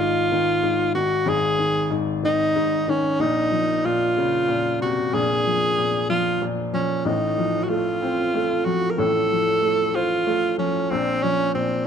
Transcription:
0.00 1.23 G#1 medium
0.00 0.63 G#2 medium
0.00 0.30 D#3 soft
0.00 0.94 F4 loud
0.32 0.93 D#3 medium
0.63 1.25 G#2 medium
0.95 1.57 D#3 medium
0.95 1.31 F#4 loud
1.26 3.16 G#1 medium
1.26 1.89 G#2 medium
1.26 1.98 G#4 loud
1.59 2.22 D#3 medium
1.90 2.54 G#2 medium
2.23 2.86 D#3 medium
2.23 2.91 D#4 loud
2.56 3.18 G#2 medium
2.88 3.19 D#3 medium
2.88 3.22 C#4 medium
3.19 5.08 A#1 medium
3.19 3.83 A#2 medium
3.19 3.87 D#4 loud
3.52 4.77 F3 soft
3.85 4.47 A#2 medium
3.85 4.81 F4 loud
4.17 5.41 C#3 medium
4.48 5.11 A#2 medium
4.81 6.05 C3 medium
4.81 5.16 F#4 medium
5.13 7.02 A#1 medium
5.13 5.77 A#2 medium
5.13 6.09 G#4 loud
5.46 6.08 F3 soft
5.78 6.40 A#2 medium
6.09 6.72 F3 medium
6.09 6.44 F4 loud
6.42 7.04 A#2 medium
6.73 7.05 F3 medium
6.73 7.07 C#4 medium
7.05 8.94 A1 medium
7.05 8.94 A2 medium
7.05 7.65 D#4 loud
7.38 8.62 F3 medium
7.64 7.71 F#4 medium
7.69 8.33 A3 medium
7.69 8.67 F4 medium
8.02 9.26 C4 medium
8.34 9.58 A3 medium
8.65 9.30 F3 medium
8.65 8.92 F#4 loud
8.90 9.00 A#4 medium
8.98 10.86 A1 medium
8.98 10.86 A2 medium
8.98 9.97 A4 loud
9.31 10.55 F3 medium
9.62 10.25 A3 medium
9.95 10.58 F4 loud
9.95 10.88 C5 medium
10.27 10.89 A3 medium
10.58 10.89 F3 medium
10.58 10.92 C#4 medium
10.90 11.86 A#1 medium
10.90 11.54 A#2 medium
10.90 11.24 C4 loud
11.22 11.86 F3 medium
11.22 11.54 C#4 loud
11.55 11.86 A#2 medium
11.55 11.86 C4 medium

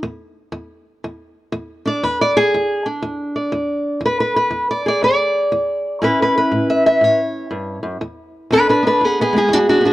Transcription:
0.03 0.49 E2 medium
0.52 0.99 E2 medium
1.04 1.50 E2 medium
1.52 1.99 E2 medium
1.86 2.06 D4 medium
1.86 2.04 D5 medium
2.03 2.49 E2 medium
2.03 2.20 B4 medium
2.21 2.37 D5 medium
2.37 2.86 G#4 loud
2.54 3.00 E2 medium
2.86 4.00 D4 medium
3.02 3.49 E2 medium
3.36 4.00 D5 soft
3.52 3.98 E2 medium
4.01 4.47 E2 medium
4.06 4.19 B4 medium
4.20 4.35 B4 medium
4.36 4.69 B4 medium
4.51 4.97 E2 medium
4.71 4.86 D5 medium
4.86 6.00 G#4 soft
4.86 5.03 D5 medium
5.03 5.48 E2 medium
5.03 6.02 D5 medium
5.52 5.98 E2 medium
6.02 6.48 A2 medium
6.02 7.99 C#4 soft
6.02 8.55 E4 soft
6.02 6.19 B4 medium
6.22 6.36 B4 medium
6.38 7.19 B4 medium
6.52 6.98 A2 medium
6.70 6.85 E5 medium
6.86 7.04 E5 medium
7.01 7.47 A2 medium
7.01 8.02 C#5 medium
7.51 7.82 G2 medium
7.83 8.01 F#2 medium
8.01 8.47 E2 medium
8.51 8.97 E2 medium
8.51 8.68 D4 medium
8.51 8.68 B4 medium
8.69 8.85 D4 medium
8.69 8.85 B4 medium
8.83 9.04 B3 soft
8.83 9.04 D4 medium
8.87 9.05 B4 medium
9.01 9.47 E2 medium
9.01 9.19 B3 medium
9.05 9.19 G#4 medium
9.21 9.35 B3 medium
9.21 9.36 G#4 medium
9.33 9.93 G#3 soft
9.33 9.53 B3 medium
9.38 9.93 G#4 medium
9.49 9.93 E2 medium
9.53 9.57 D4 medium
9.53 9.68 F#4 medium
9.69 9.78 D4 medium
9.69 9.84 F#4 medium
9.81 9.93 B3 soft
9.85 9.92 D4 medium
9.85 9.93 F#4 medium

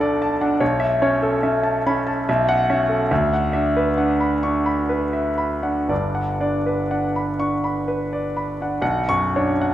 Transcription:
0.00 0.56 B1 medium
0.00 0.41 D4 medium
0.00 0.63 A4 medium
0.00 0.63 D5 medium
0.00 0.41 F#5 medium
0.00 0.22 A5 medium
0.00 0.63 B5 medium
0.22 0.53 A5 medium
0.41 0.61 D4 medium
0.41 0.61 F#5 medium
0.60 2.23 B1 medium
0.60 0.93 C#5 medium
0.80 1.14 E5 medium
1.02 1.35 C#4 medium
1.02 1.35 C#5 medium
1.22 1.56 A4 medium
1.43 1.77 C#4 medium
1.43 1.77 E5 medium
1.63 1.98 A5 medium
1.86 2.19 C#4 medium
1.86 2.07 B5 medium
2.07 2.27 A5 medium
2.29 3.09 B1 medium
2.29 2.61 E5 medium
2.49 2.81 F#5 medium
2.70 3.03 C#4 medium
2.70 3.03 E5 medium
2.89 3.10 A4 soft
3.11 5.86 D2 medium
3.11 3.45 E5 medium
3.34 3.67 F#5 medium
3.53 3.89 D4 soft
3.53 3.88 E5 medium
3.77 4.12 B4 medium
3.98 4.34 D4 soft
3.98 4.34 F#5 medium
4.20 4.57 B5 medium
4.43 4.81 D4 soft
4.43 4.66 C#6 medium
4.66 5.04 B5 medium
4.89 5.29 B4 medium
5.13 5.53 E5 soft
5.38 5.79 B5 medium
5.63 5.89 D4 soft
5.63 5.89 F#5 soft
5.88 8.77 G1 soft
5.88 8.78 G2 medium
5.88 6.31 D5 medium
6.15 6.56 F#5 soft
6.40 6.81 D4 soft
6.40 6.81 D5 soft
6.66 7.06 B4 soft
6.91 7.30 D4 soft
6.91 7.30 F#5 soft
7.16 7.54 B5 soft
7.39 7.78 D4 soft
7.39 7.64 C#6 medium
7.64 8.02 B5 soft
7.88 8.27 B4 soft
8.13 8.52 D5 soft
8.37 8.73 B5 soft
8.61 8.82 D4 soft
8.61 8.81 F#5 soft
8.82 9.73 B1 medium
8.82 9.24 F#5 medium
9.09 9.51 F#2 medium
9.09 9.50 C#6 medium
9.36 9.73 D4 medium
9.36 9.73 C#5 medium
9.61 9.73 F#5 medium

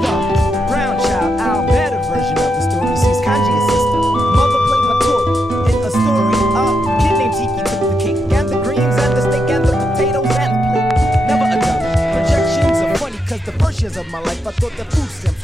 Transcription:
0.00 0.48 E2 soft
0.00 0.22 E4 soft
0.00 0.10 B5 soft
0.08 0.44 G3 soft
0.08 0.52 A5 medium
0.29 0.52 G4 soft
0.52 3.21 G2 medium
0.52 1.42 G5 medium
0.75 1.12 B3 soft
0.98 1.35 B4 soft
1.21 1.58 E4 soft
1.45 1.81 B3 soft
1.45 1.89 G5 medium
1.68 2.36 B4 soft
1.90 2.83 G5 medium
2.14 2.50 B3 soft
2.37 2.73 B4 soft
2.60 2.95 E4 soft
2.81 3.17 B3 soft
2.81 3.24 A5 medium
3.04 3.26 B4 medium
3.25 5.90 G#2 medium
3.25 4.16 B5 medium
3.48 3.84 B3 soft
3.71 4.07 B4 soft
3.93 4.29 E4 soft
4.14 4.51 B3 soft
4.14 5.67 D6 medium
4.38 5.03 B4 medium
4.82 5.18 B3 soft
5.04 5.40 B4 soft
5.27 5.62 E4 soft
5.50 5.86 B3 soft
5.73 5.95 B4 medium
5.94 8.72 A2 medium
5.94 6.88 C6 medium
6.18 6.54 G3 soft
6.40 6.77 G4 medium
6.63 7.00 E4 medium
6.86 7.24 G3 soft
6.86 7.35 A5 medium
7.10 7.80 G4 soft
7.33 7.81 G5 medium
7.57 7.95 G3 medium
7.81 8.19 G4 medium
8.06 8.43 E4 soft
8.30 8.67 G3 medium
8.53 8.76 G4 medium
8.76 10.21 B2 medium
8.76 9.75 B4 medium
9.00 9.39 G3 soft
9.25 9.64 G4 soft
9.48 9.89 E4 soft
9.73 10.14 G3 soft
9.73 10.23 G5 medium
9.99 10.24 G4 soft
10.24 11.77 B2 medium
10.24 11.82 F#5 medium
10.50 10.91 A3 soft
10.75 11.17 A4 soft
11.02 11.44 D#4 soft
11.28 11.71 A3 soft
11.55 11.82 A4 soft
11.81 12.96 E3 medium
11.81 12.96 E5 medium
12.11 12.53 G3 soft
12.37 12.79 G4 soft
12.64 12.96 E4 medium
12.89 12.96 G3 soft

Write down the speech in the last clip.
the brown child, our better version of the story sees Kanji a sister, mother played by Tori. In a story, a kid named Tiki took the cake, and the greens, and the steak, and the potatoes, and the plate. Never a dummy. Projections are funny, cause the first years of my life I thought that food stamps